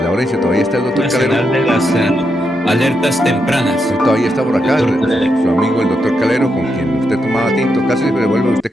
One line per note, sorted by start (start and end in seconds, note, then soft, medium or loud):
0.00 1.66 G2 medium
0.00 1.69 G3 medium
0.00 0.39 A#3 medium
0.00 0.12 D4 medium
0.00 0.20 D4 medium
0.00 4.01 D4 medium
0.00 0.55 G4 medium
0.00 0.61 G4 medium
0.00 0.17 A#4 medium
0.00 1.69 A#4 medium
0.00 1.30 G5 medium
0.00 1.64 E6 loud
0.18 0.59 C4 medium
0.18 0.93 A#4 medium
0.37 0.68 A#3 soft
0.37 0.74 D5 medium
0.56 0.95 A#3 medium
0.56 0.87 D4 soft
0.56 1.11 G4 medium
0.75 1.05 G4 soft
0.75 1.86 D5 medium
0.94 1.25 D3 soft
0.94 1.31 D4 medium
0.94 1.72 A#4 medium
1.12 1.43 A#3 soft
1.12 1.72 G4 medium
1.31 1.62 D4 soft
1.31 2.47 E4 medium
1.31 1.48 G5 medium
1.49 1.69 G4 soft
1.49 1.72 G5 medium
1.68 3.97 F2 medium
1.68 6.40 D3 medium
1.68 2.24 D4 medium
1.68 6.39 A4 medium
1.68 3.17 D6 medium
1.87 2.18 A3 soft
1.87 3.60 D5 medium
2.07 2.37 D4 soft
2.25 2.81 D4 medium
2.25 2.87 E5 medium
2.45 2.84 F4 medium
2.63 2.95 A3 soft
2.63 3.01 A4 soft
2.82 3.40 D4 medium
2.82 3.14 D4 soft
2.82 3.23 E4 medium
3.02 3.33 E4 soft
3.02 4.00 A4 soft
3.19 3.54 F3 soft
3.19 4.02 D4 medium
3.19 4.05 F4 soft
3.19 3.97 F5 medium
3.41 3.74 A3 soft
3.41 4.05 D4 medium
3.61 3.95 D4 soft
3.61 3.80 D5 soft
3.82 4.02 E4 soft
3.82 4.05 D5 soft
4.00 6.36 A1 medium
4.00 8.60 C4 soft
4.00 5.61 C4 medium
4.00 4.60 A4 medium
4.00 5.54 D6 medium
4.22 4.54 A3 soft
4.22 5.98 A5 soft
4.41 4.73 C4 soft
4.41 4.80 C5 soft
4.61 5.25 E4 soft
4.61 5.18 A4 medium
4.81 5.58 C5 soft
5.01 5.32 A3 soft
5.01 5.38 E5 soft
5.20 5.52 C4 soft
5.20 5.78 A4 medium
5.39 5.72 E4 soft
5.39 8.60 E5 soft
5.58 5.91 E2 soft
5.58 6.01 E4 medium
5.58 6.59 C5 soft
5.58 6.35 C6 medium
5.79 6.12 A3 soft
5.79 6.43 A4 medium
5.99 6.32 C4 soft
5.99 6.39 D4 soft
5.99 6.19 A5 soft
6.20 6.40 E4 soft
6.20 6.43 A5 soft
6.39 8.60 C2 soft
6.39 8.60 E3 soft
6.39 7.00 C4 medium
6.39 7.11 E4 soft
6.39 8.60 G4 soft
6.39 7.99 E5 soft
6.60 6.93 G3 soft
6.60 8.43 C5 soft
6.80 7.13 C4 soft
6.80 7.20 E4 soft
7.01 7.60 C4 medium
7.01 7.67 E4 soft
7.21 8.01 E4 soft
7.21 7.64 A4 medium
7.41 7.75 G3 soft
7.41 7.81 G4 soft
7.62 8.21 C4 soft
7.62 7.95 C4 soft
7.62 8.04 G4 soft
7.82 8.02 E4 soft
7.82 8.60 G4 soft
8.02 8.37 G2 soft
8.02 8.60 E4 soft
8.02 8.47 E4 soft
8.02 8.60 E4 medium
8.23 8.58 G3 soft
8.23 8.60 C4 soft
8.44 8.60 C4 soft
8.44 8.60 D4 soft
8.44 8.60 C5 soft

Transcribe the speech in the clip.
Laurencio, todavía está el doctor Nacional Calero. de las eh, alertas tempranas. Él todavía está por acá, su, su amigo el doctor Calero, con quien usted tomaba tinto. Casi se vuelve usted